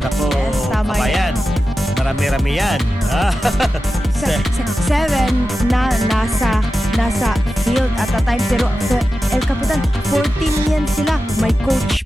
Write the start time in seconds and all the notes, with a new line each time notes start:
Already playing: G3 D4 G4 D5 G5
0.01 G1 A#3, clap
0.11 G1 G3, open hi-hat
0.22 G1 G3, closed hi-hat
0.32 G3, kick, clap, closed hi-hat
0.43 G1
0.53 G1 G3, open hi-hat
0.63 G1 F3, closed hi-hat
0.73 G3, kick, closed hi-hat
0.84 G1 A#3
0.94 G1 G3, open hi-hat
1.05 G1 G3, closed hi-hat
1.15 A#3, kick, clap, closed hi-hat
1.25 G1
1.36 G1 G3, open hi-hat
1.46 G1 F3, closed hi-hat
1.56 G#3, kick, closed hi-hat
1.67 G1 A#3
1.77 G1 G3, open hi-hat
1.87 G1 G3, closed hi-hat
1.98 G3, kick, clap, closed hi-hat
2.08 G1
2.18 G2 G3, open hi-hat
2.29 G1 F3, closed hi-hat
2.39 G3, kick, closed hi-hat
2.49 G1 A#3
2.60 G1 G3, open hi-hat
2.70 G1 G3, closed hi-hat
2.80 A#3, kick, clap, closed hi-hat
2.91 G1
3.01 G1 G3, open hi-hat
3.11 G1 F3, closed hi-hat
3.22 G#3, kick, closed hi-hat
3.32 G1 A#3, clap
3.42 G1 G3, open hi-hat
3.53 G1 G3, closed hi-hat
3.63 G3, kick, clap, closed hi-hat
3.74 G1
3.84 G1 G3, open hi-hat
3.94 G1 F3, closed hi-hat
4.05 G3 G4, kick, closed hi-hat
4.15 G1 A#3
4.25 G1 G3, open hi-hat
4.36 G1 G3, closed hi-hat
4.46 A#3, kick, clap, closed hi-hat
4.56 G1
4.67 G1 G3, open hi-hat
4.77 G1 F3, closed hi-hat
4.87 G#3, kick, closed hi-hat
4.98 G1 A#3
5.08 G1 G3, open hi-hat
5.18 G1 G3, closed hi-hat
5.29 G#3, kick, clap, closed hi-hat
5.39 G1
5.49 G2 G3, open hi-hat
5.60 G1 F3 C6, closed hi-hat
5.70 G3, kick, closed hi-hat
5.80 G1 A#3
5.91 G1 G3, open hi-hat
6.01 G1 G3, closed hi-hat
6.11 A#3, kick, clap, closed hi-hat
6.22 G1
6.32 G1 G3, open hi-hat
6.43 G1 F3, closed hi-hat
6.53 G#3, kick, closed hi-hat
6.63 G1 A#3, clap
6.74 G1 G3, open hi-hat
6.84 G1 G3, closed hi-hat
6.94 G#3, kick, clap, closed hi-hat
7.05 G1
7.15 G1 G3, open hi-hat
7.25 G1 F3, closed hi-hat
7.36 G3, kick, closed hi-hat
7.46 G1 A#3
7.56 G1 G3, open hi-hat
7.67 G1 G3, closed hi-hat
7.77 A#3, kick, clap, closed hi-hat
7.87 G1
7.98 G1 G3, open hi-hat
8.08 G1 F3, closed hi-hat
8.18 G#3, kick, closed hi-hat
8.29 G1 A#3
8.39 G1 G3, open hi-hat
8.49 G1 G3, closed hi-hat
8.60 G#3, kick, clap, closed hi-hat
8.70 G1
8.80 G2 G3, open hi-hat
8.91 G1 F3, closed hi-hat
9.01 G3, kick, closed hi-hat
9.11 G1 A#3
9.22 G1 G3, open hi-hat
9.32 G1 G3, closed hi-hat
9.43 A#3, kick, clap, closed hi-hat
9.53 G1
9.63 G1 G3, open hi-hat
9.74 G1 F3, closed hi-hat
9.84 G#3, kick, closed hi-hat, reverse cymbal
9.94 G2 A#3, clap
10.05 G#1 G3, open hi-hat
10.15 G#1 G4, closed hi-hat
10.25 G#3, kick, clap, closed hi-hat
10.36 G1 G4
10.46 G1 G4, open hi-hat
10.56 G1 G3, closed hi-hat
10.67 G3 D4, kick, closed hi-hat
10.77 G1 G3
10.87 G1 G3, open hi-hat
10.98 G1 G3, closed hi-hat
11.08 A#3, kick, clap, closed hi-hat
11.18 G1
11.29 G1 G3, open hi-hat
11.39 G1 F3, closed hi-hat
11.49 G#3, kick, closed hi-hat
11.60 G1 A#3
11.70 G1 G3, open hi-hat
11.80 G1 G3, closed hi-hat
11.91 G#3, kick, clap, closed hi-hat